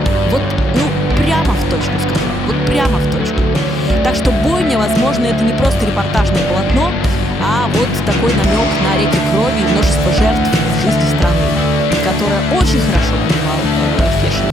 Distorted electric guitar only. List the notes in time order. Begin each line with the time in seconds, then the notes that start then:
0.06 G2
0.43 F#3
0.76 D4
1.12 B3
1.46 D3
1.81 F#3
2.16 B3
2.50 F#3
2.86 D3
3.21 F#3
3.56 C#4
3.91 A3
4.26 D3
4.61 F#3
4.96 A3
5.31 F#3
5.66 G2
6.01 F#3
6.36 D4
6.71 B3
7.05 D3
7.40 F#3
7.75 B3
8.10 F#3
8.45 D3 A3 D4
8.79 A3 D4
9.13 D3 A3 D4
10.18 A3 D4
10.52 D3 A3 D4
10.87 A3 D4
11.21 D3 A3 D4
11.56 A3 D4
11.90 D3 A3 D4
12.94 A3 D4
13.29 D3 A3 D4
13.64 A3 D4
13.98 G2 D3 G3
14.33 D3 G3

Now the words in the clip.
Вот, ну, прямо в точку сказал. Вот прямо в точку. Так что бойня, возможно, это не просто репортажное полотно, а вот такой намек на реки крови и множество жертв в жизни страны, которое очень хорошо понимал э, Фешин.